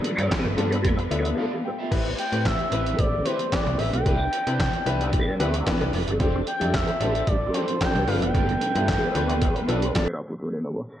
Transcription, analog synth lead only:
2.19 G5
2.45 E5
2.99 D5
3.25 C5
3.52 D5
3.78 E5
3.93 G5
6.48 G5
6.74 E5
7.28 D5
7.54 C5
7.81 G5
8.08 F5
8.22 G5

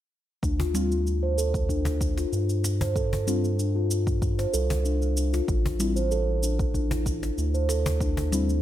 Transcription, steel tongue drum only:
0.43 D4
0.60 F4
1.23 C5
1.38 A4
1.69 D4
2.01 D4
2.18 F4
2.81 C5
2.96 A4
3.27 D4
3.59 D4
3.75 F4
4.39 C5
4.53 A4
4.85 D4
5.17 D4
5.33 F4
5.96 C5
6.11 A4
6.43 D4
6.75 D4
6.91 E4
7.54 C5
7.69 A4
8.01 D4
8.32 D4
8.49 E4

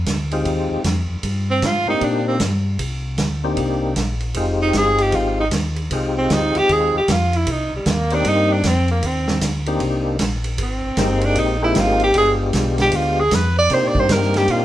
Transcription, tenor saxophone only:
1.51 C4
1.66 F4
1.89 D#4
2.04 D4
2.28 C4
4.62 D#4
4.77 G#4
5.01 G4
5.15 F4
5.40 D#4
6.18 C4
6.33 D#4
6.57 G4
6.72 G#4
6.97 G4
7.11 F4
7.36 E4
7.51 D#4
7.76 G3
7.91 A#3
8.14 D4
8.29 D#4
8.53 D4
8.67 C4
8.91 A#3
9.07 C4
10.62 C4
11.25 D4
11.39 D#4
11.64 E4
11.79 F4
12.03 G4
12.18 G#4
12.81 G4
12.96 F4
13.20 G#4
13.34 B4
13.59 D5
13.74 C5
13.87 D5
14.00 C5
14.12 A#4
14.37 G4
14.51 F4

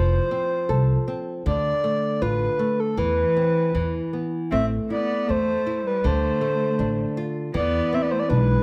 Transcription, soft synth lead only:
Already playing: C5
1.47 D5
2.22 B4
2.80 A4
2.98 B4
4.51 E5
4.91 D5
5.30 C5
5.87 B4
6.07 C5
7.56 D5
7.94 E5
8.02 D5
8.11 C5
8.19 D5
8.29 B4

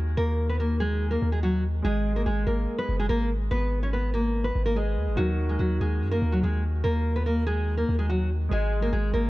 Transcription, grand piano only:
Already playing: D#3 D#4 F#4 A#4
1.82 G#3 G#4
1.87 D#5
4.75 G#3 G#4 B4 D#5
5.16 D#3 D#4 F#4
5.20 A#4
8.49 G#3 G#4
8.53 D#5

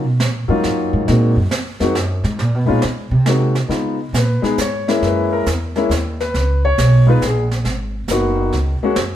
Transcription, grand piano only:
0.48 F#3 A#3 C#4 D#4 F4
1.07 G#3 A#3 C4 D#4 F#4
1.80 G#3 A#3 C4 D#4 F#4
2.66 G#3 B3 C#4 D#4 F4
3.26 G#3 A#3 C4 D#4 F#4
3.68 G#3 B3 D#4 F4
4.18 B4
4.42 G#3 B3 D#4 G#4
4.61 C#5
4.88 G#3 A#3 C#4 E4
5.07 B4
5.33 A#4
5.76 G#3 A#3 C#4 E4
6.21 B4
6.65 C#5
7.07 G#3 B3 D#4 F4 B4
7.25 G#4
8.10 A#3 B3 D#4 F#4
8.83 G#3 A#3 C#4 F#4

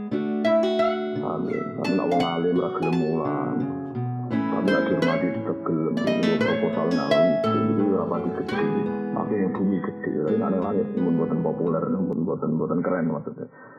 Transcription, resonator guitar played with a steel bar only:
0.45 E5
0.79 F#5
1.54 E5
1.84 A5
2.11 F5
2.20 F#5
2.82 G#5
2.93 A5
4.68 C5
5.02 C#5
5.97 D5
6.07 D#5
6.41 C#5
7.11 E5
7.44 A4
8.48 G#4

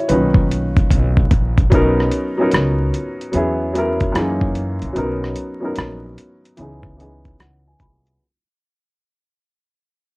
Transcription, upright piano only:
Already playing: D#3 A#3 C#4 E4 F#4 C#5 D#5
0.09 A#2 D#3 C#4 D#4 B4
1.70 F#3 B3 C#4 D#4
1.75 A#4
2.37 F#3 B3 C#4 D#4
2.42 A#4
3.32 F#3 B3 C#4 E4
3.36 G#4
3.73 F#3 B3 C#4 E4
3.78 A#4
4.12 F#2 E3 A#3 C#4
4.16 D#4 G#4
4.93 F#3 B3 C#4 D#4
4.98 A#4
5.60 F#3 B3 C#4 D#4
5.65 A#4
6.57 E3 B3 C#4 D#4
6.62 G#4
6.97 E3 B3 C#4 D#4 D#5
7.02 G#4
7.40 F#5
7.68 G#5
7.80 B5

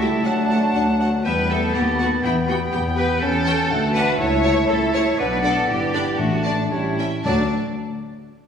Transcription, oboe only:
Already playing: E5
0.27 F#5
1.25 G5
1.73 A5
2.23 G5
3.70 F#5
4.18 E5
5.18 D5
6.70 C#5
7.25 D5

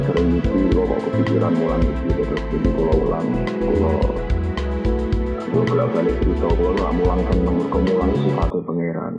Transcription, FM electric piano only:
Already playing: G#3 C#4 E4 B4
0.44 A3 C4 E4 B4
0.51 C5
1.12 A3 C4 E4 C5
2.64 A3 C4 E4 C5
2.92 G#3 E4 F#4 B4
3.33 G#3 E4 F#4 B4
3.60 G#3 E4 F#4 B4
4.85 A3 E4 F#4 B4
5.53 A3 E4 F#4 G#4
6.77 E5 A5
7.05 C#5 F#5
7.19 B4 E5
7.32 G#3 C#4 E4 B4
7.73 G#3 C#4 E4 B4
8.00 G#3 C#4 E4 F#4

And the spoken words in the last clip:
Sering nyuci, kalau kok kepikiran mulang itu, terus jadi kalau ulang, kalau kalau bolak balik cerita, kalau nggak mulang seneng, mereka mulang sifatnya pangeran.